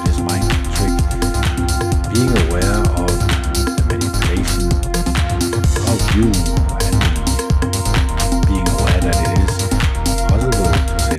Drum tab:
CC |----------------|----------------|----------------|x---------------|
HH |xxo-xxoxxxooxxox|xxo-xxoxxxoxxxox|xxo-xxoxxxooxxox|-xox-xox-xox-xox|
TB |x-xxx-xxx-xxx-xx|x-xxx-xxx-xxx-xx|x-xx--xxx-xxx-xx|x-xx--xxx-xxx-xx|
CP |----x-x-----x---|----x-------x---|----x-x-----x---|----x-------x---|
SD |----------r----r|----------r----r|-r--------r----r|-r--------r----r|
T2 |-o-----------o-o|-o---------o----|-o-----------o-o|-o---------o----|
CG |-o--o--o--o--o--|o--o--o--o--o--o|--o--o--o--o--o-|--o--o--o--o--o-|
BD |o---o---o---o---|o---o---o---o---|o---o---o---o---|o---o---o---o---|

CC |----------------|----------------|
HH |-xox-xox-xoo-xox|-xox-xox-xox-xox|
TB |x-xxx-xxx-xxx-xx|x-xxx-xxx-xxx-xx|
CP |----x-x-----x---|----x-------x---|
SD |-r--------r----r|-r--------r----r|
T2 |-o-----------o-o|-o---------o----|
CG |-o--o--o--o--o--|o--o--o--o--o--o|
BD |o---o---o---o---|o---o---o---o---|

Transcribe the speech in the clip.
this mind trick, being aware of the manipulation of you and me, being aware that it is possible to say